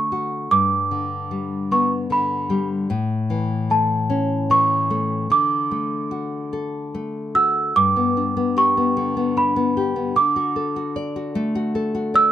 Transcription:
0.00 0.48 D3 medium
0.00 0.49 A3 soft
0.00 0.11 F#4 soft
0.00 0.48 A4 medium
0.00 0.54 C#6 medium
0.12 0.50 F#4 medium
0.51 2.86 G2 medium
0.51 1.75 D6 medium
0.91 2.09 D3 soft
1.31 2.48 G3 soft
1.71 2.86 B3 soft
1.71 1.90 C#6 medium
2.10 2.87 D3 soft
2.10 2.67 B5 medium
2.50 2.88 G3 soft
2.90 5.26 A2 medium
3.30 4.49 E3 soft
3.70 4.89 A3 soft
3.70 4.53 A5 medium
4.10 5.27 C#4 medium
4.50 5.28 E3 soft
4.50 5.27 C#6 medium
4.90 5.29 A3 medium
5.30 7.72 D3 medium
5.30 7.32 D6 medium
5.71 6.93 A3 soft
6.11 7.34 F#4 soft
6.53 7.73 A4 soft
6.94 7.74 A3 soft
7.35 7.75 F#4 soft
7.35 7.73 E6 medium
7.76 10.12 G2 medium
7.76 8.59 D6 medium
7.96 8.35 B3 medium
8.17 9.36 D4 soft
8.37 8.76 B3 soft
8.57 9.76 G4 soft
8.57 9.39 C#6 medium
8.77 9.16 B3 soft
8.97 10.13 D3 medium
9.17 9.55 B3 soft
9.37 10.14 D4 soft
9.37 10.19 B5 medium
9.56 9.95 B3 medium
9.77 10.15 G4 soft
9.96 10.15 B3 soft
10.16 12.31 D3 medium
10.16 10.92 D6 medium
10.36 10.75 F#4 soft
10.56 11.74 A4 soft
10.76 11.15 F#4 soft
10.96 12.13 D5 soft
11.16 11.54 F#4 soft
11.35 12.31 A3 medium
11.55 11.93 F#4 medium
11.75 12.31 A4 medium
11.95 12.31 F#4 medium
12.14 12.31 D5 medium
12.14 12.31 E6 loud

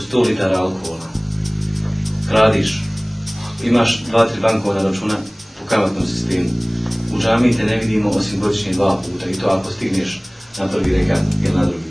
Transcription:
0.00 1.12 A#1 medium
0.10 cabasa soft
0.24 cabasa medium
0.40 cabasa soft
0.54 cabasa soft
0.84 cabasa medium
1.01 cabasa soft
1.15 5.97 G#1 medium
1.15 cabasa soft
1.31 cabasa soft
1.45 cabasa medium
1.61 cabasa soft
1.75 cabasa soft
2.06 cabasa medium
2.22 cabasa soft
2.36 cabasa soft
2.52 cabasa soft
2.67 cabasa medium
2.83 cabasa soft
2.97 cabasa soft
3.27 cabasa medium
3.44 cabasa soft
3.58 cabasa soft
3.75 cabasa soft
3.88 cabasa medium
4.05 cabasa soft
4.18 cabasa soft
4.48 cabasa medium
4.65 cabasa soft
4.79 cabasa soft
4.96 cabasa soft
5.09 cabasa medium
5.26 cabasa soft
5.39 cabasa soft
5.70 cabasa medium
5.86 cabasa soft
6.00 10.82 A#1 medium
6.00 cabasa soft
6.16 cabasa soft
6.31 cabasa medium
6.47 cabasa soft
6.61 cabasa soft
6.91 cabasa medium
7.08 cabasa soft
7.21 cabasa soft
7.38 cabasa soft
7.52 cabasa medium
7.68 cabasa soft
7.82 cabasa soft
8.12 cabasa medium
8.29 cabasa soft
8.43 cabasa soft
8.59 cabasa soft
8.73 cabasa medium
8.89 cabasa soft
9.03 cabasa soft
9.19 cabasa soft
9.33 cabasa medium
9.50 cabasa soft
9.64 cabasa soft
9.80 cabasa soft
9.94 cabasa medium
10.10 cabasa soft
10.24 cabasa soft
10.40 cabasa soft
10.54 cabasa medium
10.71 cabasa soft
10.84 11.69 G#1 medium
10.84 kick loud
10.84 closed hi-hat soft
10.84 cabasa soft
11.01 cabasa soft
11.15 cabasa medium
11.32 closed hi-hat medium
11.32 cabasa soft
11.46 closed hi-hat medium
11.46 cabasa soft
11.63 cabasa soft

